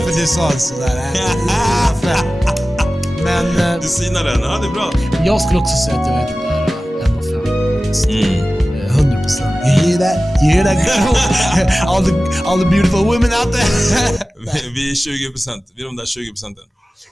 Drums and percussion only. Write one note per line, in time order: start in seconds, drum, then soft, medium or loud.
0.10 closed hi-hat medium
0.31 closed hi-hat medium
0.50 snare loud
0.50 closed hi-hat medium
0.86 kick medium
0.86 closed hi-hat medium
1.26 closed hi-hat medium
1.65 closed hi-hat medium
1.85 kick medium
2.02 snare loud
2.02 closed hi-hat medium
2.42 kick medium
2.42 closed hi-hat medium
2.80 kick medium
2.80 closed hi-hat medium
3.18 closed hi-hat medium
3.58 snare loud
3.58 closed hi-hat medium
3.96 closed hi-hat medium
4.35 kick loud
4.35 closed hi-hat medium
4.74 closed hi-hat medium
4.95 kick medium
4.95 snare soft
5.12 snare loud
5.12 closed hi-hat medium
5.51 kick medium
5.51 closed hi-hat medium
5.90 closed hi-hat medium
6.28 closed hi-hat medium
6.68 snare loud
6.68 closed hi-hat medium
7.05 kick medium
7.05 closed hi-hat medium
7.28 closed hi-hat soft
7.46 closed hi-hat medium
7.84 closed hi-hat medium
8.04 kick medium
8.22 snare loud
8.22 closed hi-hat medium
8.60 kick medium
8.60 closed hi-hat medium
8.99 kick medium
8.99 closed hi-hat medium
9.37 closed hi-hat medium
9.77 snare loud
9.77 closed hi-hat medium
10.14 open hi-hat medium
10.35 kick medium
10.53 kick loud
10.53 closed hi-hat medium
10.92 closed hi-hat medium
11.12 kick medium
11.12 snare soft
11.30 snare loud
11.30 closed hi-hat medium
11.68 kick medium
11.68 closed hi-hat medium
12.07 closed hi-hat medium
12.44 closed hi-hat medium
12.84 snare loud
12.84 closed hi-hat medium
13.21 kick loud
13.21 closed hi-hat medium
13.44 closed hi-hat medium
13.61 closed hi-hat medium
14.00 closed hi-hat medium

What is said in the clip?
därför du sa sådär, äh, fyra av fem. Men eh, Du synar den, ja det är bra. jag skulle också säga att jag är den där uh, en av fem faktiskt. Mm. Eh, 100 procent. You hear that? You hear that all, the, all the beautiful women out there. Vi, vi är 20%, vi är de där 20 procenten.